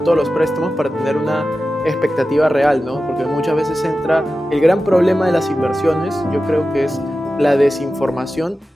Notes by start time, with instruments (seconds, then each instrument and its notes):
Already playing: felt piano G2 D3
0.08 flugelhorn C5
0.24 felt piano B3, flugelhorn B4
0.59 felt piano D4
0.92 felt piano A2, flugelhorn A4
1.26 felt piano E3, flugelhorn C5
1.58 felt piano C4, flugelhorn C5
1.93 felt piano E4
2.10 flugelhorn B4
2.26 felt piano C4, flugelhorn A4
2.59 felt piano E4
2.92 felt piano D3, flugelhorn F4
3.25 felt piano A3, flugelhorn A4
3.57 felt piano D3, flugelhorn A4
3.92 felt piano A3
4.07 flugelhorn G4
4.23 felt piano D3, flugelhorn F4
4.59 felt piano A3
4.91 felt piano G2, flugelhorn E4
5.24 felt piano E3, flugelhorn G4
5.56 felt piano G2, flugelhorn G4
5.91 felt piano E3
6.06 flugelhorn F4
6.24 felt piano G2, flugelhorn E4
6.57 felt piano D3
6.90 felt piano C3, flugelhorn E4
7.25 felt piano G3
7.57 felt piano C4
7.91 felt piano G3
8.24 felt piano C4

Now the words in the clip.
todos los préstamos para tener una expectativa real, ¿no? Porque muchas veces entra el gran problema de las inversiones, yo creo que es la desinformación,